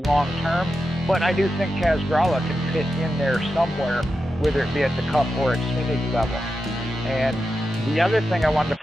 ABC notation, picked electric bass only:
X:1
M:4/4
L:1/8
Q:"Swing" 1/4=55
K:C
V:1 name="Picked electric bass" clef=bass
E,,,2 G,,,2 E,,,2 G,,, E,,, | E,,, B,,,2 ^A,,,2 =A,,,2 E,,, |]